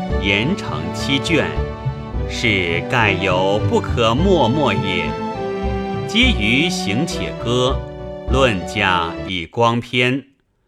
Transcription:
0.00 2.14 F#3 medium
0.00 2.13 D4 medium
0.00 0.10 F#4 medium
0.00 2.10 D5 medium
0.00 2.14 F#5 medium
0.09 0.18 D2 medium
0.09 2.14 A2 medium
0.09 2.14 A3 loud
0.09 2.10 A3 medium
0.09 1.85 A4 medium
0.09 0.37 A4 medium
0.09 2.10 A4 medium
0.09 0.37 D5 medium
0.09 taiko medium
0.39 0.47 D2 medium
0.39 0.47 F#4 soft
0.39 0.47 A4 soft
0.68 taiko mid medium
0.97 1.05 D2 medium
0.97 1.25 A4 medium
0.97 1.25 D5 medium
1.26 1.35 D2 medium
1.26 1.35 F#4 medium
1.26 1.34 A4 medium
1.55 1.64 D2 medium
1.55 1.83 A4 medium
1.55 1.82 D5 medium
1.55 taiko medium
1.85 1.93 D2 medium
1.85 1.94 F#4 medium
1.85 1.94 A4 medium
1.85 taiko mid medium
2.13 2.22 G1 medium
2.13 3.00 B2 medium
2.13 4.01 G3 medium
2.13 2.99 B3 medium
2.13 3.03 B3 medium
2.13 4.01 D4 medium
2.13 2.42 G4 medium
2.13 2.99 B4 medium
2.13 3.00 B4 medium
2.13 2.42 B4 medium
2.13 4.14 D5 medium
2.13 4.18 G5 medium
2.13 taiko medium
2.43 2.51 G1 medium
2.43 2.52 D4 soft
2.43 2.52 G4 medium
2.73 taiko mid medium
3.00 3.09 G1 medium
3.00 3.30 E3 medium
3.00 3.30 E4 medium
3.00 3.31 E4 medium
3.00 3.29 G4 medium
3.00 3.29 B4 medium
3.00 3.32 E5 medium
3.00 3.31 E5 medium
3.30 3.39 G1 medium
3.30 4.18 D3 medium
3.30 4.01 D4 medium
3.30 3.89 D4 medium
3.30 3.39 D4 medium
3.30 3.39 G4 medium
3.30 3.90 D5 medium
3.30 4.19 D5 medium
3.30 taiko mid medium
3.60 3.68 G1 medium
3.60 3.87 G4 medium
3.60 3.87 B4 medium
3.60 taiko low-mid medium
3.89 3.97 G1 medium
3.89 3.97 D4 medium
3.89 3.97 G4 medium
3.89 taiko low medium
4.18 4.27 A1 medium
4.18 5.02 A2 medium
4.18 6.18 E3 medium
4.18 5.32 A3 medium
4.18 6.18 C4 medium
4.18 5.33 A4 loud
4.18 5.31 A4 medium
4.18 4.45 C5 medium
4.18 6.23 C5 medium
4.18 6.23 E5 medium
4.18 5.37 A5 loud
4.18 5.33 A5 medium
4.18 taiko medium
4.48 4.57 A1 medium
4.48 4.56 E4 soft
4.48 4.56 C5 medium
4.77 taiko mid medium
5.06 5.15 A1 medium
5.06 5.33 C5 medium
5.35 5.44 A1 medium
5.35 6.21 G3 medium
5.35 5.44 E4 medium
5.35 6.22 G4 loud
5.35 6.21 G4 medium
5.35 5.44 C5 medium
5.35 6.22 G5 medium
5.35 6.23 G5 medium
5.64 5.72 A1 medium
5.64 5.92 C5 medium
5.64 taiko medium
5.94 6.02 A1 medium
5.94 6.02 E4 medium
5.94 6.02 C5 medium
5.94 taiko mid medium
6.22 6.32 B1 medium
6.22 7.08 F#3 medium
6.22 9.30 F#3 medium
6.22 9.30 D4 medium
6.22 7.08 F#4 loud
6.22 7.12 F#4 medium
6.22 6.50 B4 medium
6.22 9.30 D5 medium
6.22 6.50 D5 medium
6.22 7.12 F#5 medium
6.22 7.09 F#5 medium
6.22 taiko medium
6.53 6.61 B1 medium
6.53 6.61 F#4 medium
6.53 6.61 B4 medium
7.10 7.20 B1 medium
7.10 7.40 E3 medium
7.10 7.39 E4 medium
7.10 7.41 E4 medium
7.10 7.38 B4 medium
7.10 7.38 D5 medium
7.10 7.42 E5 medium
7.10 7.41 E5 medium
7.39 7.49 B1 medium
7.39 7.69 D3 medium
7.39 7.68 D4 medium
7.39 7.69 D4 medium
7.39 7.48 F#4 medium
7.39 7.49 B4 medium
7.39 7.69 D5 medium
7.69 7.78 B1 medium
7.69 7.96 B4 medium
7.69 7.96 D5 medium
7.69 taiko medium
7.98 8.07 B1 soft
7.98 8.06 F#4 soft
7.98 8.06 B4 medium
8.27 8.36 D2 medium
8.27 8.82 F#3 medium
8.27 8.81 F#4 medium
8.27 8.87 F#4 medium
8.27 8.55 A4 medium
8.27 8.55 D5 medium
8.27 8.88 F#5 medium
8.27 8.83 F#5 medium
8.27 taiko medium
8.57 8.66 D2 soft
8.57 8.65 F#4 soft
8.57 8.65 A4 soft
8.86 9.30 E3 medium
8.86 9.30 E4 medium
8.86 9.30 E5 medium
9.14 9.25 D2 medium
9.14 9.30 A4 medium
9.14 9.30 D5 medium

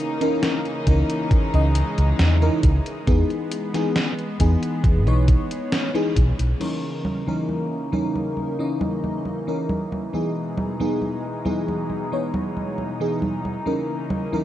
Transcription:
0.00 3.04 C#3 medium
0.00 0.15 E3 medium
0.00 3.04 E3 medium
0.00 1.29 A#3 medium
0.00 0.16 C#4 medium
0.00 0.16 D#4 medium
0.00 3.03 D#4 medium
0.00 0.16 A#4 medium
0.20 0.61 E3 medium
0.20 0.61 C#4 medium
0.20 0.61 D#4 medium
0.20 0.62 A#4 loud
0.20 closed hi-hat medium
0.43 snare loud
0.43 closed hi-hat soft
0.65 closed hi-hat soft
0.86 1.01 C#2 medium
0.86 1.48 E3 medium
0.86 1.48 C#4 medium
0.86 1.48 D#4 medium
0.86 1.49 A#4 medium
0.86 kick medium
0.86 closed hi-hat medium
1.10 closed hi-hat medium
1.31 3.06 G#3 medium
1.31 muted fretless electric bass stroke soft
1.31 kick loud
1.31 closed hi-hat medium
1.53 1.81 C#2 loud
1.53 2.36 E3 medium
1.53 2.36 C#4 medium
1.53 2.37 D#4 medium
1.53 2.37 D#5 medium
1.53 closed hi-hat soft
1.75 closed hi-hat medium
1.98 2.11 C#2 loud
1.98 closed hi-hat soft
2.19 2.48 E2 loud
2.19 snare loud
2.19 closed hi-hat soft
2.41 2.66 E3 medium
2.41 2.66 C#4 medium
2.41 2.66 D#4 medium
2.41 2.67 A#4 medium
2.41 closed hi-hat soft
2.63 2.78 C#2 medium
2.63 kick loud
2.63 closed hi-hat medium
2.86 closed hi-hat soft
3.07 3.22 E2 loud
3.07 3.68 E3 medium
3.07 6.57 G#3 medium
3.07 3.69 B3 medium
3.07 6.57 B3 medium
3.07 3.69 D#4 medium
3.07 3.69 G#4 medium
3.07 kick loud
3.07 closed hi-hat medium
3.30 closed hi-hat soft
3.52 closed hi-hat medium
3.74 4.14 E3 medium
3.74 4.14 B3 medium
3.74 4.15 D#4 medium
3.74 4.15 G#4 loud
3.74 snare soft
3.74 closed hi-hat medium
3.96 snare loud
3.96 closed hi-hat medium
4.19 closed hi-hat soft
4.39 4.54 E2 medium
4.39 5.01 E3 medium
4.39 5.01 B3 medium
4.39 5.01 D#4 medium
4.39 5.02 G#4 medium
4.39 kick medium
4.39 closed hi-hat medium
4.63 closed hi-hat medium
4.84 5.07 E1 medium
4.84 kick loud
4.84 closed hi-hat medium
5.06 5.34 B1 medium
5.06 5.89 E3 medium
5.06 5.89 B3 medium
5.06 5.90 D#4 medium
5.06 5.90 C#5 medium
5.06 closed hi-hat soft
5.28 kick loud
5.28 closed hi-hat medium
5.51 closed hi-hat medium
5.72 snare loud
5.72 closed hi-hat medium
5.94 6.19 E3 medium
5.94 6.19 B3 medium
5.94 6.19 D#4 medium
5.94 6.20 G#4 loud
5.94 closed hi-hat soft
6.16 6.31 B1 medium
6.16 kick medium
6.16 closed hi-hat medium
6.39 6.53 B1 medium
6.39 closed hi-hat medium
6.60 10.10 C#3 medium
6.60 7.21 E3 medium
6.60 14.45 E3 medium
6.60 10.10 A#3 medium
6.60 7.22 C#4 medium
6.60 10.10 D#4 medium
6.60 7.22 D#4 medium
6.60 7.22 A#4 medium
6.60 crash medium
6.60 high conga soft
7.05 high conga medium
7.27 7.67 E3 medium
7.27 7.67 C#4 medium
7.27 7.68 D#4 medium
7.27 7.68 A#4 medium
7.27 high conga soft
7.49 high conga soft
7.92 8.54 E3 medium
7.92 8.54 C#4 medium
7.92 8.54 D#4 medium
7.92 8.54 A#4 medium
7.92 high conga medium
8.16 high conga soft
8.37 high conga soft
8.59 9.42 E3 medium
8.59 9.42 C#4 medium
8.59 9.43 D#4 medium
8.59 9.43 D#5 medium
8.81 high conga medium
9.04 high conga soft
9.25 high conga soft
9.47 9.72 E3 medium
9.47 9.72 C#4 medium
9.47 9.72 D#4 medium
9.47 9.73 A#4 medium
9.69 high conga medium
9.92 high conga soft
10.13 13.63 B2 medium
10.13 10.75 E3 medium
10.13 13.63 G#3 medium
10.13 10.75 B3 medium
10.13 14.45 D#4 medium
10.13 10.75 D#4 medium
10.13 10.75 G#4 medium
10.13 high conga soft
10.57 high conga medium
10.79 11.20 E3 medium
10.79 11.20 B3 medium
10.79 11.20 D#4 medium
10.79 11.21 G#4 medium
10.79 high conga soft
11.02 high conga soft
11.45 12.07 E3 medium
11.45 12.07 B3 medium
11.45 12.07 D#4 medium
11.45 12.07 G#4 medium
11.45 high conga medium
11.68 high conga soft
11.90 high conga soft
12.12 12.95 E3 medium
12.12 12.95 B3 medium
12.12 12.95 D#4 medium
12.12 12.96 C#5 medium
12.34 high conga medium
12.57 high conga soft
12.78 high conga soft
13.00 13.25 E3 medium
13.00 13.25 B3 medium
13.00 13.25 D#4 medium
13.00 13.26 G#4 medium
13.22 high conga medium
13.45 high conga soft
13.65 14.45 C#3 medium
13.65 14.27 E3 medium
13.65 14.45 A#3 medium
13.65 14.27 C#4 medium
13.65 14.28 D#4 medium
13.65 14.28 A#4 medium
13.65 high conga soft
14.10 high conga medium
14.32 14.45 E3 medium
14.32 14.45 C#4 medium
14.32 14.45 D#4 medium
14.32 14.45 A#4 medium
14.32 high conga soft

